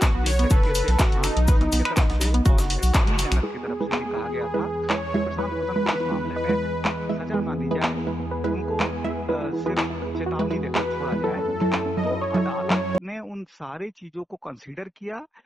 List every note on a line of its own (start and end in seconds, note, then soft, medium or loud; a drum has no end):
0.00 0.10 B3 medium
0.00 0.28 F#4 loud
0.00 kick loud
0.00 snare loud
0.00 clap loud
0.00 closed hi-hat medium
0.00 shaker medium
0.15 0.45 B1 medium
0.15 0.22 B3 medium
0.26 0.51 C#5 medium
0.26 open hi-hat medium
0.26 open hi-hat loud
0.39 0.46 B3 medium
0.39 closed hi-hat medium
0.50 0.82 F#1 medium
0.50 1.39 A4 medium
0.50 1.01 B4 loud
0.50 kick loud
0.50 closed hi-hat medium
0.50 shaker medium
0.63 snare soft
0.75 open hi-hat loud
0.75 shaker medium
0.88 0.96 B1 medium
0.88 snare soft
0.88 closed hi-hat medium
0.99 1.25 F#4 medium
0.99 kick loud
0.99 snare loud
0.99 clap loud
0.99 closed hi-hat medium
0.99 shaker medium
1.12 1.29 F#1 loud
1.12 closed hi-hat soft
1.24 2.91 D#4 medium
1.24 finger snap medium
1.24 open hi-hat loud
1.24 shaker medium
1.37 1.67 B1 loud
1.37 closed hi-hat medium
1.48 1.56 B4 medium
1.48 kick loud
1.48 closed hi-hat medium
1.48 shaker medium
1.61 1.68 B3 medium
1.61 closed hi-hat soft
1.72 1.82 B1 loud
1.72 1.80 B3 medium
1.72 open hi-hat medium
1.72 shaker medium
1.85 1.92 B4 medium
1.85 finger snap medium
1.85 closed hi-hat soft
1.97 2.05 B3 medium
1.97 kick loud
1.97 snare loud
1.97 clap loud
1.97 closed hi-hat medium
1.97 shaker medium
2.10 2.40 B1 medium
2.10 2.17 B3 medium
2.10 snare medium
2.10 closed hi-hat soft
2.21 snare loud
2.21 open hi-hat loud
2.21 shaker medium
2.34 2.41 B3 medium
2.34 closed hi-hat medium
2.45 2.77 F#1 medium
2.45 3.34 F#4 medium
2.45 kick loud
2.45 closed hi-hat medium
2.45 shaker medium
2.58 snare medium
2.58 shaker medium
2.70 open hi-hat loud
2.83 2.91 B1 medium
2.83 open hi-hat medium
2.83 shaker medium
2.94 kick loud
2.94 snare loud
2.94 clap loud
2.94 closed hi-hat medium
2.94 shaker medium
3.07 3.25 F#1 loud
3.07 closed hi-hat soft
3.19 open hi-hat loud
3.19 shaker medium
3.32 3.40 B1 loud
3.32 finger snap medium
3.32 closed hi-hat medium
3.32 closed hi-hat soft
3.43 11.20 E2 medium
3.43 11.20 E3 medium
3.43 3.77 G#3 medium
3.43 11.20 B3 medium
3.43 3.77 E4 medium
3.43 4.94 G#4 medium
3.43 3.51 G#4 medium
3.43 11.20 G#4 medium
3.43 3.77 B4 medium
3.56 3.63 B3 medium
3.68 3.76 B3 medium
3.80 4.14 G#3 medium
3.80 4.14 E4 medium
3.80 3.88 G#4 medium
3.80 4.14 B4 medium
3.92 4.00 B3 medium
3.92 clap loud
4.05 4.12 B3 medium
4.16 4.38 G#3 medium
4.16 4.38 E4 medium
4.16 4.38 B4 medium
4.29 4.36 B3 medium
4.41 5.29 B4 medium
4.54 4.75 G#3 medium
4.54 4.75 E4 medium
4.54 4.75 B4 loud
4.89 5.11 G#3 medium
4.89 5.11 E4 medium
4.89 5.11 B4 medium
4.89 5.35 C#5 loud
4.89 clap loud
5.14 5.36 G#3 medium
5.14 5.36 E4 medium
5.14 5.36 E5 loud
5.38 5.73 G#3 medium
5.38 5.73 E4 medium
5.38 6.35 B4 loud
5.38 5.46 B4 loud
5.38 5.73 B4 medium
5.51 5.58 E4 medium
5.63 5.71 E4 medium
5.76 6.09 G#3 medium
5.76 6.09 E4 medium
5.76 5.83 B4 medium
5.76 6.09 B4 loud
5.87 5.95 E4 medium
5.87 clap loud
6.00 6.07 E4 medium
6.12 6.34 G#3 medium
6.12 6.34 E4 medium
6.12 6.34 B4 medium
6.25 6.32 E4 medium
6.36 7.05 B4 medium
6.36 7.24 D#5 medium
6.49 6.71 G#3 medium
6.49 6.71 E4 medium
6.49 6.71 B4 loud
6.85 7.06 G#3 medium
6.85 7.06 E4 medium
6.85 7.06 B4 medium
6.85 clap loud
7.09 7.31 G#3 medium
7.09 7.31 E4 medium
7.09 7.31 E5 medium
7.34 7.68 G#3 medium
7.34 7.68 E4 medium
7.34 7.41 G#4 medium
7.34 7.68 B4 medium
7.46 7.53 B3 medium
7.58 7.66 B3 medium
7.71 8.04 G#3 medium
7.71 8.04 E4 medium
7.71 7.78 G#4 medium
7.71 8.04 B4 loud
7.82 7.90 B3 medium
7.82 clap loud
7.95 8.02 B3 medium
8.07 8.29 G#3 medium
8.07 8.29 E4 medium
8.07 8.29 B4 medium
8.20 8.27 B3 medium
8.31 9.20 B4 medium
8.44 8.66 G#3 loud
8.44 8.66 E4 medium
8.44 8.66 B4 loud
8.80 9.02 G#3 medium
8.80 9.02 E4 medium
8.80 9.02 B4 medium
8.80 clap loud
9.04 9.26 G#3 medium
9.04 9.26 E4 medium
9.04 9.26 E5 loud
9.29 9.63 G#3 medium
9.29 9.63 E4 medium
9.29 9.37 B4 medium
9.29 9.63 B4 medium
9.42 9.49 E4 medium
9.53 9.61 E4 medium
9.66 9.99 G#3 medium
9.66 9.99 E4 medium
9.66 9.73 G#4 medium
9.66 9.99 B4 medium
9.78 9.85 E4 medium
9.78 clap loud
9.90 9.97 E4 medium
10.02 10.24 G#3 medium
10.02 10.24 E4 medium
10.02 10.24 B4 medium
10.15 10.22 E4 medium
10.26 11.15 F#4 medium
10.39 10.48 G#3 loud
10.39 10.48 E4 medium
10.39 10.48 B4 loud
10.51 10.65 G#3 medium
10.51 10.65 E4 medium
10.51 10.65 B4 loud
10.75 10.89 G#3 medium
10.75 10.89 E4 medium
10.75 10.89 B4 loud
10.75 11.25 B4 loud
10.75 clap loud
11.12 11.21 G#3 medium
11.12 11.21 E4 medium
11.12 11.21 B4 medium
11.24 12.98 F#2 medium
11.24 12.98 F#3 medium
11.24 11.58 F#3 medium
11.24 12.98 E4 medium
11.24 11.58 E4 medium
11.24 11.32 A4 medium
11.24 12.98 A4 medium
11.24 11.99 A4 loud
11.24 11.58 A4 medium
11.37 11.44 C#4 medium
11.48 11.56 C#4 medium
11.61 11.94 F#3 medium
11.61 11.94 E4 medium
11.61 11.68 A4 medium
11.61 11.94 A4 medium
11.73 11.80 C#4 medium
11.73 clap loud
11.86 11.93 C#4 medium
11.97 12.19 F#3 medium
11.97 12.19 E4 medium
11.97 12.19 A4 medium
11.97 12.22 D#5 medium
12.10 12.17 C#4 medium
12.21 12.98 C#5 medium
12.21 12.69 C#5 loud
12.34 12.56 F#3 medium
12.34 12.56 E4 medium
12.34 12.56 A4 loud
12.70 12.92 F#3 medium
12.70 12.92 E4 medium
12.70 12.92 A4 medium
12.70 12.98 C#5 loud
12.70 clap loud
12.95 12.98 F#3 medium
12.95 12.98 E4 medium
12.95 12.98 C#5 loud